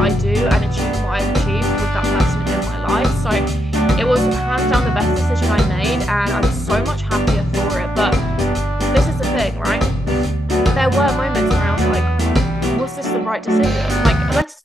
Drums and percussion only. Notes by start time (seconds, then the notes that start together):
0.09 closed hi-hat
0.35 closed hi-hat
0.51 kick, cross-stick, closed hi-hat
0.77 closed hi-hat
0.93 closed hi-hat
1.19 closed hi-hat
1.35 kick, cross-stick, closed hi-hat
1.62 closed hi-hat
1.78 closed hi-hat
2.04 closed hi-hat
2.20 kick, cross-stick, closed hi-hat
2.46 closed hi-hat
2.62 closed hi-hat
2.88 closed hi-hat
3.04 kick, cross-stick, closed hi-hat
3.31 closed hi-hat
3.47 closed hi-hat
3.73 closed hi-hat
3.89 kick, cross-stick, closed hi-hat
4.16 closed hi-hat
4.31 closed hi-hat
4.57 closed hi-hat
4.73 kick, cross-stick, closed hi-hat
5.00 closed hi-hat
5.16 closed hi-hat
5.42 closed hi-hat
5.58 kick, cross-stick, closed hi-hat
5.84 closed hi-hat
6.00 closed hi-hat
6.26 closed hi-hat
6.43 kick, cross-stick, closed hi-hat
6.70 closed hi-hat
6.85 closed hi-hat
7.11 closed hi-hat
7.27 kick, cross-stick, closed hi-hat
7.54 closed hi-hat
7.70 closed hi-hat
7.96 closed hi-hat
8.12 kick, cross-stick, closed hi-hat
8.39 closed hi-hat
8.55 closed hi-hat
8.80 closed hi-hat
8.96 kick, cross-stick, closed hi-hat
9.23 closed hi-hat
9.38 closed hi-hat
9.65 closed hi-hat
9.81 kick, cross-stick, closed hi-hat
10.07 open hi-hat
10.23 closed hi-hat
10.50 closed hi-hat
10.65 kick, cross-stick, closed hi-hat
10.92 closed hi-hat
11.08 closed hi-hat
11.34 closed hi-hat
11.50 kick, cross-stick, closed hi-hat
11.78 closed hi-hat
11.93 closed hi-hat
12.19 closed hi-hat
12.35 kick, cross-stick, closed hi-hat
12.62 closed hi-hat
13.63 crash
13.90 closed hi-hat
14.05 kick, cross-stick, closed hi-hat
14.32 closed hi-hat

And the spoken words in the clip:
I do and achieving what I've achieved with that person in my life. So it was hands down the best decision I made, and I'm so much happier for it. But this is the thing, right? There were moments where I was like, was this the right decision? Like, let's